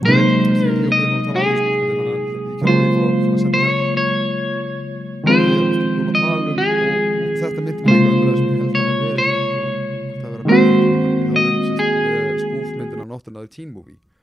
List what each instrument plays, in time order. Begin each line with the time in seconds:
0.01 reed electric piano A#2 F#3 G#3
0.05 reed electric piano C3 A#3 D#4, clean electric guitar C5
0.69 clean electric guitar A#4
0.92 clean electric guitar D#5
1.36 clean electric guitar G#4
2.61 reed electric piano C#3 F#3 G#3
2.67 reed electric piano A#3 F4, clean electric guitar C5
3.54 clean electric guitar C5
3.65 clean electric guitar C#5
3.97 clean electric guitar C#5
5.24 reed electric piano D#3 F3 G#3, clean electric guitar C5
5.28 reed electric piano C4 F4
6.15 clean electric guitar D#5
6.58 clean electric guitar G#4
7.84 reed electric piano C#3 G#3 A#3, clean electric guitar C5
7.89 reed electric piano C3 F4
8.75 clean electric guitar C#5
9.18 clean electric guitar C#5
10.45 reed electric piano D#3 G#3 A#3
10.49 reed electric piano C4 F#4, clean electric guitar C5
11.36 clean electric guitar D#5
11.79 clean electric guitar G#4